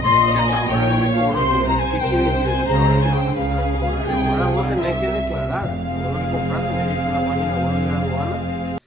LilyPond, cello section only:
\new Staff \with { instrumentName = "Cello section" } { \clef bass \time 6/8 \key f \minor \tempo 4. = 83 bes,4. bes,4. | c4. c4. | des4. des4. | c4. c4. |
f,2.~ | f,2. | }